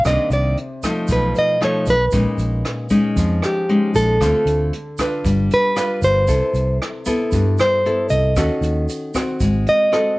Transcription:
0.05 C2 C3 D#3 A#3 D4 D#5, kick, cross-stick, closed hi-hat, shaker
0.30 C2 D5, closed hi-hat, shaker
0.57 closed hi-hat
0.83 F3 A3 D#4, kick, cross-stick, closed hi-hat, shaker
1.08 B1 B2, kick, closed hi-hat, shaker
1.13 B4
1.35 D#5, closed hi-hat, shaker
1.61 F3 A3 D#4, cross-stick, closed hi-hat
1.65 C#5
1.86 B1 B4, kick, closed hi-hat, shaker
2.12 A#1 A#2 G#3 C#4 D#4, kick, closed hi-hat, shaker
2.38 A#1, closed hi-hat, shaker
2.65 cross-stick, closed hi-hat
2.90 G#3 C#4 D#4, kick, closed hi-hat, shaker
3.16 F2 F3, kick, closed hi-hat, shaker
3.42 G4, cross-stick, closed hi-hat, shaker
3.69 G#3 C#4 D#4, closed hi-hat
3.94 A#1 A4, kick, closed hi-hat, shaker
4.20 D2 D3 A3 C4 F4, kick, cross-stick, closed hi-hat, shaker
4.45 D2, closed hi-hat, shaker
4.73 closed hi-hat
4.98 D4 F4 B4, kick, cross-stick, closed hi-hat, shaker
5.24 G1 G3, kick, closed hi-hat, shaker
5.50 B4, closed hi-hat, shaker
5.76 D4 F4 B4, cross-stick, closed hi-hat, shaker
6.02 G1 C5, kick, closed hi-hat, shaker
6.28 C2 C3 E4 A4, kick, closed hi-hat, shaker
6.54 C2, closed hi-hat, shaker
6.82 cross-stick, closed hi-hat
7.06 B3 E4 A4, kick, closed hi-hat, shaker
7.32 G2, kick, closed hi-hat, shaker
7.58 C5, cross-stick, closed hi-hat, shaker
7.85 B3 E4 A4, closed hi-hat
8.10 C2 D#5, kick, closed hi-hat, shaker
8.36 D#2 D#3 C#4 F#4 A4, kick, cross-stick, closed hi-hat, shaker
8.61 D#2, closed hi-hat, shaker
8.89 closed hi-hat, shaker
9.14 C4 F#4, kick, cross-stick, closed hi-hat, shaker
9.40 G#1 G#3, kick, closed hi-hat, shaker
9.66 D#5, closed hi-hat, shaker
9.92 C4 F#4 A4, cross-stick, closed hi-hat

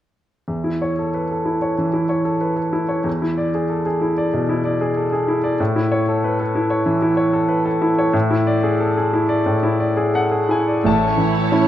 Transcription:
0.48 E2
0.64 E4
0.82 C#5
0.99 A4
1.14 B4
1.31 A4
1.45 E4
1.62 C#5
1.78 E3
1.93 E4
2.09 C#5
2.25 A4
2.41 B4
2.56 A4
2.73 E4
2.89 C#5
3.04 E2
3.22 E4
3.38 D5
3.54 G#4
3.69 A4
3.86 G#4
4.01 E4
4.18 D5
4.34 B2
4.49 E4
4.65 D5
4.81 G#4
4.97 A4
5.12 G#4
5.28 E4
5.44 D5
5.60 A2
5.76 E4
5.92 C#5
6.08 A4
6.24 B4
6.40 A4
6.55 E4
6.70 C#5
6.86 E3
7.02 E4
7.17 C#5
7.33 A4
7.49 B4
7.65 A4
7.82 E4
7.98 C#5
8.13 A2
8.31 E4
8.47 D5
8.63 G#4
8.80 A4
8.97 G#4
9.13 E4
9.29 D5
9.46 A2
9.63 E4
9.80 D5
9.97 G#4
10.14 A4 F#5
10.31 G#4
10.49 E4 G#5
10.68 D5
10.84 A1 A2 A3 E4 C#5 A5
11.03 C#4
11.18 E3 E4
11.36 A4
11.51 C#4 E4 A4

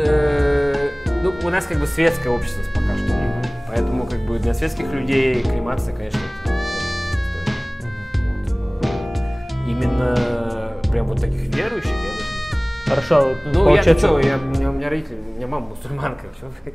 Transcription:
0.04 C2 F3 A#3 D#4 G4 A#4, kick, closed hi-hat
0.38 kick, shaker
0.61 muted upright bass stroke
0.73 D2 C5, cross-stick, closed hi-hat
1.06 F3 A#3 D#4 E4 A#4, kick, closed hi-hat, shaker
1.14 F4
1.40 D#2, cross-stick, closed hi-hat
1.73 A#4, kick, shaker
1.95 muted upright bass stroke
2.07 C2 D5, cross-stick, closed hi-hat
2.41 F#1 C#5, shaker
2.75 G1, kick, closed hi-hat
3.08 F3 A#3 D#4 F4 G4, kick, closed hi-hat, shaker
3.30 muted upright bass stroke
3.42 A#1, cross-stick, closed hi-hat
3.76 G3 C4 F4 A4, kick, closed hi-hat, shaker
4.10 F1 A4, closed hi-hat
4.42 F4, kick, shaker
4.67 cross-stick
4.77 A1 G3 C4 F4 A4, closed hi-hat
5.10 A1, snare, shaker
5.34 snare
5.44 A#1 F3 A#3 D#4 G#4, kick, closed hi-hat
5.78 kick, shaker
6.12 D#2 G4, snare, closed hi-hat
6.45 F3 A#3 D#4 G4 D5, kick, closed hi-hat, shaker
6.80 F2, snare, closed hi-hat
7.12 C#5, kick, shaker
7.46 F#1, snare, closed hi-hat
7.81 C5, shaker
8.14 G1, kick, closed hi-hat
8.47 A#3, kick, shaker
8.81 A#1 F3 A#3 D#4 F4 G4, snare, closed hi-hat
9.15 kick, closed hi-hat, shaker
9.49 C2 E4, closed hi-hat
9.81 A#3 C#4 E4 G4, kick, shaker
10.16 G1 C4, snare, closed hi-hat
10.50 shaker
10.84 F1, kick, closed hi-hat
11.17 kick, shaker
11.51 D#2 G#4, snare, closed hi-hat
11.85 F3 A#3 D#4 G4 D#5, kick, closed hi-hat, shaker
12.18 C2, snare, closed hi-hat
12.51 A#4, kick, shaker
12.86 E1, snare, closed hi-hat
13.20 C5, shaker
13.54 F1, kick, closed hi-hat
13.87 F3 A#3 D#4 F4 G4, kick, closed hi-hat, shaker
14.21 C2, snare, closed hi-hat
14.55 F4, kick, closed hi-hat, shaker

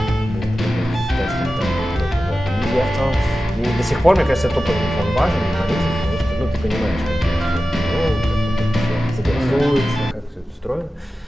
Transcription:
Already playing: A4
0.08 A2, muted overdriven electric guitar stroke, kick, ride
0.42 A2, muted overdriven electric guitar stroke, ride
0.59 A#2 D3 F3 C4 E4, snare, ride
0.94 A5, muted overdriven electric guitar stroke, ride
1.10 C3 D3 F3 C4 E4 G5, kick, ride
1.28 F5
1.45 D5, muted overdriven electric guitar stroke, ride
1.61 F1 D3 F3 C4 E4 C5, snare, ride
1.79 A4
1.96 G4, muted overdriven electric guitar stroke, kick, snare, ride
2.11 G1 F4, muted overdriven electric guitar stroke, kick, ride
2.31 D4
2.46 C4, muted overdriven electric guitar stroke, ride
2.62 G1 G3 A#3 D4 F4 A4, snare, ride
2.97 muted overdriven electric guitar stroke, ride
3.13 A#1 G3 A#3 F4 A4, kick, ride
3.48 muted overdriven electric guitar stroke, snare, ride
3.64 A#1 G3 A#3 F4 A4, snare, ride
3.99 D2, muted overdriven electric guitar stroke, kick, ride
4.16 D2 G4 A#4 D5, muted overdriven electric guitar stroke, kick, ride
4.50 D2 D5, muted overdriven electric guitar stroke, snare, ride
4.66 E2 G3 A#3 F4 A4, snare, ride
5.01 C5, muted overdriven electric guitar stroke, ride
5.18 F2 G3 A#3 F4 G4 A4 A#4 D5, kick, ride
5.53 G4 A#4 D5, muted overdriven electric guitar stroke, snare, ride
5.69 E2 G3 A#3 F4 A4, snare, ride
6.04 muted overdriven electric guitar stroke, kick, ride
6.20 D2, muted overdriven electric guitar stroke, kick, snare, ride
6.55 muted overdriven electric guitar stroke, snare, ride
6.70 D2 D3 F3 C4 E4, snare, ride
7.06 C5, muted overdriven electric guitar stroke, ride
7.22 F2 D3 F3 C4 E4 D5, kick, ride
7.40 C5 D5 F5
7.56 D5, muted overdriven electric guitar stroke, ride
7.72 F2 D3 F3 C4 E4, snare, ride
8.07 A2, muted overdriven electric guitar stroke, kick, snare, ride
8.23 A2, muted overdriven electric guitar stroke, kick, snare, ride
8.58 A2, muted overdriven electric guitar stroke, snare, ride
8.74 A#2 D3 F3 C4 E4, snare, ride
9.09 muted overdriven electric guitar stroke, ride
9.25 C3 D3 F3 C4 E4, kick, ride
9.60 G5 A5 C6, muted overdriven electric guitar stroke, snare, ride
9.76 A#2 D3 F3 C4 E4, snare, ride
9.96 A5

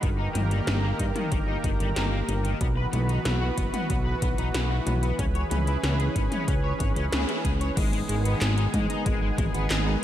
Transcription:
0.03 G1 D#3 A#3 G4 A#4, kick, closed hi-hat
0.19 D#4
0.35 G1 D#3, closed hi-hat, mid tom
0.51 G3, closed hi-hat
0.67 G1 D#3, snare, closed hi-hat
0.83 A#3
0.99 G2 D#3, kick, closed hi-hat
1.16 D#3, closed hi-hat, mid tom
1.32 G1 D#3, kick, closed hi-hat
1.48 D#4
1.64 G1 D#3, kick, closed hi-hat
1.80 G1 G3, closed hi-hat
1.96 G1 D#3, snare, closed hi-hat
2.12 A#3
2.29 G1 D#3, closed hi-hat
2.45 D#3, closed hi-hat
2.61 B1 E3 B3 F#4 B4, kick, closed hi-hat
2.77 B4
2.93 B1 B3, closed hi-hat, mid tom
3.09 D#4, closed hi-hat
3.25 B1 B3, snare, closed hi-hat
3.41 F#4
3.57 F#1 B3, kick, closed hi-hat
3.73 B3, closed hi-hat, mid tom
3.90 B1 B3, kick, closed hi-hat
4.06 B4
4.22 B1 B3, kick, closed hi-hat
4.38 B1 D#4, closed hi-hat
4.54 B1 B3, snare, closed hi-hat
4.70 F#4
4.86 B1 B3, closed hi-hat, mid tom
5.03 B3, closed hi-hat
5.19 C#2 C#4 G#4 B4, kick, closed hi-hat
5.35 C#5, closed hi-hat
5.51 C#2 C#4, closed hi-hat, mid tom
5.67 E4, closed hi-hat
5.83 C#2 C#4, snare, closed hi-hat
6.00 G#4, closed hi-hat
6.16 G#1 C#4, kick, closed hi-hat
6.32 C#4, closed hi-hat, mid tom
6.48 C#2 C#4, kick, closed hi-hat
6.64 C#5
6.80 G#1 C#5, kick, closed hi-hat
6.96 C#2 C#4, closed hi-hat
7.12 C#2 G#4, snare, closed hi-hat
7.29 E4, closed hi-hat
7.45 C#2 G#4, kick, closed hi-hat
7.61 C#5, closed hi-hat
7.77 G#1 D#3 G#3 B3 G#4, kick, closed hi-hat, crash
7.93 G#3, closed hi-hat
8.09 G#1 G#3, closed hi-hat
8.25 B3, closed hi-hat
8.41 G#1 G#4, snare, clap, closed hi-hat
8.57 D#4, closed hi-hat
8.74 G#2 G#3, kick, closed hi-hat, mid tom
8.90 D#4, closed hi-hat
9.06 G#1 G#3, kick, closed hi-hat
9.22 G#3
9.38 G#1 G#3, kick, closed hi-hat, mid tom
9.54 G#1 B3, closed hi-hat
9.71 G#1 G#4, snare, clap, closed hi-hat
9.87 D#4

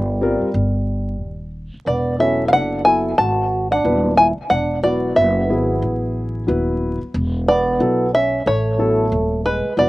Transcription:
Already playing: G1 G3 A#4
0.21 G3 C4 F4 A#4
0.42 muted upright bass stroke
0.54 G1
1.20 D#1
1.74 muted upright bass stroke
1.86 E1 B3 D5
2.18 F#3 B3 C#4 E4 A4 E5
2.47 C#4 F5
2.52 F#1 D4 F#5
2.84 F#3 B3 E4 A4 G#5
3.18 G#1 F#4 A5
3.71 D4 F#5
3.84 D#1 F#3 B3 E4 B4
4.17 E4 G#5
4.38 muted upright bass stroke
4.50 E1 D4 F#5
4.83 F#3 B3 E4 F#4 D5
5.16 F#1 B3 E5
5.49 G#1 F#3 B3 E4 G#4
5.82 A1
6.47 D#1 F#3 B3 E4 B4
7.02 muted upright bass stroke
7.14 E1
7.48 B3 D5
7.79 B1 F#3 B3 E4 A4
8.14 C#4 E5
8.46 A1 A3 C#5
8.78 F#3 B3 E4 A4
9.12 D#1
9.45 G#3 B4
9.65 muted upright bass stroke
9.77 E1 F#3 B3 E4 B4 D5

